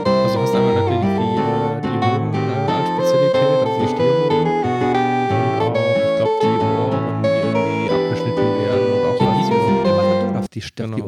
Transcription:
<<
  \new Staff \with { instrumentName = "Soprano saxophone" } { \time 4/4 \key a \phrygian \tempo 4 = 92 c''8 bes'8. f'16 g'16 a'8. r8 fis'8 g'8 | a'8 c''8 c''8 a'8 b'8 a'16 gis'16 fis'8 g'8~ | g'8 a'16 cis''8. a'16 a'8. r8 cis''8 bes'8 | b'8 b'4. a'8 bes'8 c''8. r16 | }
  \new Staff \with { instrumentName = "Nylon-string guitar" } { \time 4/4 \key a \phrygian << { <g bes e'>8. <g bes e'>8. <g bes e'>16 r16 <a c' fis'>8 r16 <a c' fis'>8. <a c' fis'>16 r16 | <c' ees' a'>8. r16 <c' ees' a'>8 r16 <b d' gis'>8. <b d' gis'>8. <b d' gis'>8. | <e a cis'>8. r16 <e a cis'>8 r16 <e a cis'>16 <e a cis'>8 <e a cis'>8. <e a cis'>8. | <b d' g'>8. <b d' g'>8 <b d' g'>8. <g bes f'>8. <g bes f'>8 <g bes f'>8. | } \\ { c4 g,4 d4 a,4 | f4 c4 e4 b,4 | a,4 e4 a,4 e4 | e4 b,4 c4 g,4 | } >> }
>>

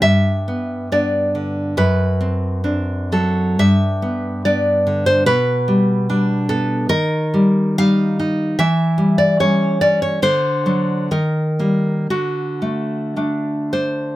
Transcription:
\new Staff \with { instrumentName = "Nylon-string guitar" } { \time 2/4 \key g \major \tempo 4 = 70 << { e''4 d''4 | b'4. a'8 | e''4 d''8. c''16 | b'4. a'8 |
\key d \phrygian bes'4 f''4 | e''8. d''16 cis''8 d''16 cis''16 | c''4 bes'4 | fis'4. c''8 | } \\ { g,8 b8 <b d'>8 d8 | fis,8 c'8 <c' d'>8 fis8 | g,8 b8 <b d'>8 d8 | b,8 g8 <g d'>8 b8 |
ees8 g8 <g ees'>8 ees'8 | e8 g8 <g cis'>8 cis'8 | d8 <fis d'>8 ees8 <g bes>8 | d8 a8 <a d'>8 d'8 | } >> }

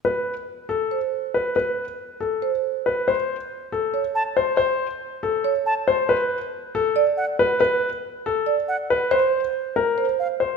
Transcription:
<<
  \new Staff \with { instrumentName = "Flute" } { \time 7/8 \key a \dorian \tempo 4 = 139 r2. r8 | r2. r8 | r2 r8 a''8 r8 | r2 r8 a''8 r8 |
r2 r8 fis''8 r8 | r2 r8 fis''8 r8 | r2 r8 f''8 r8 | }
  \new Staff \with { instrumentName = "Marimba" } { \time 7/8 \key a \dorian r2 c''8 r4 | r2 c''8 r4 | r2 cis''8 r4 | r2 cis''8 r4 |
r2 d''8 r4 | r2 d''8 r4 | c''8 r4. c''8 r4 | }
  \new Staff \with { instrumentName = "Grand piano" } { \time 7/8 \key a \dorian b'8 r4 a'8 r4 b'8 | b'8 r4 a'8 r4 b'8 | c''8 r4 a'8 r4 c''8 | c''8 r4 a'8 r4 c''8 |
b'8 r4 a'8 r4 b'8 | b'8 r4 a'8 r4 b'8 | c''8 r4 bes'8 r4 c''8 | }
>>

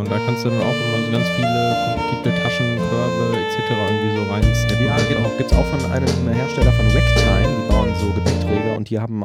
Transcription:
<<
  \new Staff \with { instrumentName = "Fiddle" } { \time 4/4 \key bes \major \tempo 4 = 110 bes'8. c''16 d''4 d''8 f''4 bes'8 | d''4 c''4 a'4. bes'8 | d''4. c''8 bes'4 r8 bes'8 | d''4. c''8 bes'4 r16. g'32 a'8 | }
  \new Staff \with { instrumentName = "Steel-string acoustic guitar" } { \time 4/4 \key bes \major << { r4 <d bes d' f'>4 r4 <d bes d' f'>4 | r4 <f a c' f'>4 r2 | r4 <d bes d' f'>8 <d' f'>8 r4 <d bes d' f'>4 | r4 <d bes d' f'>4 r4 <d bes d' f'>4 | } \\ { bes,2 f,2 | f,2 g,4 a,4 | bes,2 f,2 | bes,2 f,2 | } >> }
  \new Staff \with { instrumentName = "Upright bass" } { \clef bass \time 4/4 \key bes \major r1 | r1 | bes,,2 f,2 | bes,,2 f,2 | }
  \new DrumStaff \with { instrumentName = "Drums" } \drummode { \time 4/4 r4 r4 r4 r4 | r4 r4 r4 r4 | <hh bd>8 hh8 <hh sn>4 <hh bd>8 hh8 <hh sn>4 | <hh bd>8 hh8 <hh sn>4 <hh bd>8 hh8 <hh sn>4 | }
>>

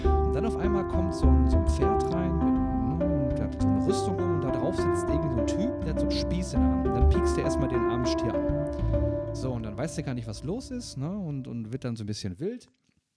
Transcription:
<<
  \new Staff \with { instrumentName = "Felt piano" } { \time 5/4 \key d \minor \tempo 4 = 101 g'4 f'8 e'8 c'8 e'8 g'8 e'8 c'4 | d'4 c'8 g'8 f'8 e'8 f'8 e'8 d'4 | d'4 c'8 g'8 f'8 e'8 f'8 e'8 d'4 | d'8 r1 r8 | }
  \new Staff \with { instrumentName = "Upright bass" } { \clef bass \time 5/4 \key d \minor d,8 r8 d,16 r16 e,16 r16 d,8 e,16 d,4. g,,8 r16 | d,8 d16 r16 g,4. d16 r16 f,8 d,16 d,8 r8 c,16~ | c,4 d,8 d16 d,16 d,8 r4. r16 d16 r16 a,,16 | d,8 r1 r8 | }
>>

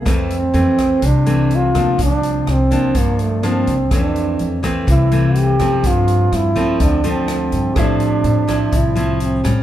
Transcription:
<<
  \new Staff \with { instrumentName = "Grand piano" } { \time 4/4 \key f \major \tempo 4 = 125 r1 | r1 | r1 | r1 |
<g' a' c'' e''>1 | }
  \new Staff \with { instrumentName = "Trombone" } { \time 4/4 \key f \major c'2 d'4 f'4 | d'4 c'4 bes8 a8 c'4 | d'4. r8 e'4 g'4 | f'4 e'4 d'8 c'8 c'4 |
d'2 e'4 c'4 | }
  \new Staff \with { instrumentName = "Nylon-string guitar" } { \time 4/4 \key f \major << { <e a c'>8 r8 <e a c'>4 r8 <e a c'>4 <f bes d'>8~ | <f bes d'>4. <f bes d'>4. <f bes d'>8 r8 | <e a c'>4. <e a c'>4 <e a c'>4 <f a c'>8~ | <f a c'>4. <f a c'>4 <f a c'>4. |
<f c' e'>4. <f c' e'>4 <f c' e'>4 <g des'>8 | } \\ { f,2 c2 | c2 g,2 | f,2 c2 | g,2 d2 |
a,2 a,2 | } >> }
  \new Staff \with { instrumentName = "Upright bass" } { \clef bass \time 4/4 \key f \major f,4 f,8 r8 c,4. d,8 | c,4 c,8 r8 g,4. c,8 | f,4 f,8 r8 c,4. ges,8 | g,4 g,8 r8 d,4. g,8 |
a,4 a,8 r8 c,4. a,8 | }
  \new DrumStaff \with { instrumentName = "Drums" } \drummode { \time 4/4 <hh bd ss>8 hh8 hh8 <hh bd ss>8 <hh bd>8 hh8 hh8 <hh bd ss>8 | <hh bd>8 hh8 <hh ss>8 <hh bd>8 <hh bd>8 hh8 <hh ss>8 <hh bd>8 | <hh bd ss>8 hh8 hh8 <hh bd ss>8 <hh bd>8 hh8 hh8 <hh bd ss>8 | <hh bd>8 hh8 <hh ss>8 <hh bd>8 <hh bd>8 hh8 <hh ss>8 <hh bd>8 |
<hh bd ss>8 hh8 hh8 <hh bd ss>8 <hh bd>8 hh8 hh8 <hh bd ss>8 | }
>>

